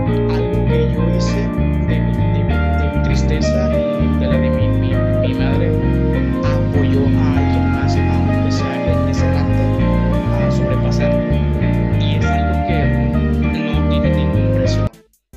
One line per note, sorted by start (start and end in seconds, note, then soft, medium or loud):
0.06 0.44 A#1 loud
0.06 0.37 A#2 medium
0.06 0.37 F3 medium
0.06 0.37 G#3 medium
0.06 0.35 D4 medium
0.06 0.64 G#4 medium
0.36 0.66 F3 soft
0.36 0.67 G#3 medium
0.36 0.67 D4 medium
0.53 0.64 A#1 medium
0.66 0.91 C2 medium
0.66 0.97 A#2 medium
0.66 0.98 F3 medium
0.66 0.97 G#3 medium
0.66 0.95 D4 medium
0.66 0.82 A#4 medium
0.96 1.46 A#1 medium
0.96 1.26 F3 soft
0.96 1.27 G#3 soft
0.96 1.27 D4 medium
0.96 1.31 C5 medium
1.27 1.58 A#2 medium
1.27 1.58 F3 medium
1.27 1.58 G#3 medium
1.27 1.56 D4 medium
1.27 1.89 D5 medium
1.57 1.83 D2 medium
1.57 1.88 F3 soft
1.57 1.89 G#3 soft
1.57 1.88 D4 medium
1.88 2.13 A#1 medium
1.88 2.19 A#2 medium
1.88 2.19 F3 medium
1.88 2.19 G#3 medium
1.88 2.17 D4 medium
2.18 2.43 G#1 medium
2.18 2.49 F3 soft
2.18 2.50 G#3 medium
2.18 2.49 D4 medium
2.48 2.86 D#2 loud
2.48 9.75 A#2 medium
2.48 2.80 D#3 medium
2.48 2.80 G3 medium
2.48 4.60 A#3 medium
2.48 2.80 A#3 medium
2.48 2.78 D4 medium
2.48 4.60 G4 medium
2.48 3.07 F5 loud
2.79 3.09 G3 soft
2.79 3.10 A#3 soft
2.79 3.10 D4 medium
2.96 3.07 D2 medium
3.08 3.33 C2 loud
3.08 3.40 D#3 medium
3.08 3.41 G3 medium
3.08 3.40 A#3 medium
3.08 3.41 D4 medium
3.40 3.78 D2 medium
3.40 3.70 G3 soft
3.40 3.71 A#3 soft
3.40 3.74 D#5 loud
3.70 4.01 D#3 medium
3.70 4.01 G3 medium
3.70 4.00 A#3 medium
3.70 3.99 D4 medium
3.70 4.35 D5 loud
4.00 4.25 D#2 medium
4.00 4.30 G3 soft
4.00 4.31 A#3 medium
4.00 4.31 D4 medium
4.30 4.55 D#2 medium
4.30 4.62 D#3 medium
4.30 4.62 G3 medium
4.30 4.62 A#3 medium
4.30 4.60 D4 medium
4.30 4.95 C5 medium
4.61 4.86 G#1 medium
4.61 4.90 F3 soft
4.61 12.18 G#3 medium
4.61 9.75 C4 medium
4.61 4.91 C4 soft
4.61 4.92 D#4 medium
4.61 12.18 F4 loud
4.91 5.29 G#1 loud
4.91 5.22 G#2 medium
4.91 5.22 F3 medium
4.91 5.22 C4 medium
4.91 5.20 D#4 medium
4.91 5.26 D#5 loud
5.22 5.52 F3 soft
5.22 5.52 C4 soft
5.22 5.53 D#4 medium
5.22 6.17 A#4 loud
5.39 5.50 A#1 medium
5.52 5.77 G#1 medium
5.52 5.83 G#2 medium
5.52 5.84 F3 medium
5.52 5.83 C4 medium
5.52 5.81 D#4 medium
5.83 6.32 C2 medium
5.83 6.13 F3 soft
5.83 6.14 C4 medium
5.83 6.14 D#4 medium
6.13 6.44 G#2 medium
6.13 6.45 F3 medium
6.13 6.44 C4 medium
6.13 6.43 D#4 medium
6.13 6.76 C5 medium
6.44 6.69 G#1 medium
6.44 6.73 F3 soft
6.44 6.74 C4 medium
6.44 6.75 D#4 medium
6.74 6.99 G1 loud
6.74 7.05 F3 medium
6.74 7.05 C4 medium
6.74 7.03 D#4 medium
7.04 7.30 G#1 medium
7.04 7.34 F3 medium
7.04 7.34 C4 medium
7.04 7.35 D#4 medium
7.35 7.74 F1 loud
7.35 7.66 F3 medium
7.35 7.66 C4 medium
7.35 7.65 D#4 medium
7.35 7.64 G#4 medium
7.35 7.93 F5 loud
7.65 7.95 C4 soft
7.65 7.96 D#4 soft
7.65 7.96 G#4 medium
7.82 7.94 G1 medium
7.95 8.26 F1 loud
7.95 8.26 F3 medium
7.95 8.27 C4 medium
7.95 8.26 D#4 medium
7.95 8.24 G#4 medium
8.26 8.64 G1 medium
8.26 8.56 C4 soft
8.26 8.57 D#4 medium
8.26 8.57 G#4 medium
8.26 8.56 D#5 loud
8.56 8.87 F3 medium
8.56 8.88 C4 medium
8.56 8.87 D#4 medium
8.56 8.85 G#4 medium
8.56 9.21 D5 loud
8.86 9.12 F1 medium
8.86 9.16 C4 soft
8.86 9.17 D#4 soft
8.86 9.17 G#4 medium
9.17 9.42 F1 medium
9.17 9.48 F3 medium
9.17 9.48 C4 medium
9.17 9.48 D#4 medium
9.17 9.47 G#4 medium
9.17 9.80 C5 medium
9.48 9.73 G#1 loud
9.48 9.80 C4 soft
9.48 9.79 D#4 soft
9.48 9.79 G#4 medium
9.78 10.16 A#1 loud
9.78 10.09 A#2 medium
9.78 12.19 D3 medium
9.78 10.10 F3 medium
9.78 10.09 G#3 medium
9.78 14.31 A#3 medium
9.78 10.08 D4 medium
9.78 10.14 C5 loud
10.09 10.39 F3 soft
10.09 10.39 G#3 medium
10.09 10.40 D4 medium
10.09 11.01 D5 loud
10.26 10.37 A#1 medium
10.39 10.64 C2 medium
10.39 10.70 A#2 medium
10.39 10.70 F3 medium
10.39 10.70 G#3 medium
10.39 10.68 D4 medium
10.69 11.19 A#1 medium
10.69 11.00 F3 soft
10.69 11.00 G#3 soft
10.69 11.00 D4 medium
11.00 11.30 A#2 medium
11.00 11.31 F3 medium
11.00 11.30 G#3 medium
11.00 11.29 D4 medium
11.00 11.58 D5 medium
11.30 11.55 D2 medium
11.30 11.61 F3 soft
11.30 11.62 G#3 soft
11.30 11.61 D4 medium
11.61 11.85 A#1 medium
11.61 11.92 A#2 medium
11.61 11.92 F3 medium
11.61 11.91 G#3 medium
11.61 11.90 D4 medium
11.91 12.23 G#1 medium
11.91 12.22 F3 soft
11.91 12.22 G#3 medium
11.91 12.22 D4 medium
12.21 12.60 D#2 loud
12.21 12.52 D#3 medium
12.21 12.52 G3 medium
12.21 14.87 G3 medium
12.21 12.52 A#3 medium
12.21 12.50 D4 medium
12.21 14.34 G4 medium
12.21 12.79 F5 loud
12.51 12.81 G3 soft
12.51 12.82 A#3 soft
12.51 12.82 D4 medium
12.69 12.80 D2 medium
12.81 13.07 C2 medium
12.81 13.13 D#3 medium
12.81 13.13 G3 medium
12.81 13.12 A#3 medium
12.81 13.14 D4 medium
13.13 13.51 D2 medium
13.13 13.42 G3 soft
13.13 13.43 A#3 medium
13.13 13.28 D#5 loud
13.42 13.73 D#3 medium
13.42 13.74 G3 medium
13.42 13.73 A#3 medium
13.42 13.71 D4 medium
13.42 14.06 D5 loud
13.72 13.98 D#2 medium
13.72 14.03 G3 soft
13.72 14.04 A#3 soft
13.72 14.03 D4 medium
14.04 14.29 D#2 medium
14.04 14.34 D#3 medium
14.04 14.35 G3 medium
14.04 14.35 A#3 medium
14.04 14.33 D4 medium
14.04 14.67 C5 medium
14.33 14.59 G#1 medium
14.33 14.63 F3 soft
14.33 14.87 G#3 medium
14.33 14.64 C4 medium
14.33 14.87 C4 medium
14.33 14.64 D#4 medium
14.33 14.87 F4 loud
14.64 14.87 G#1 loud
14.64 14.87 G#2 medium
14.64 14.87 F3 medium
14.64 14.87 C4 medium
14.64 14.87 D#4 medium
14.64 14.87 D#5 loud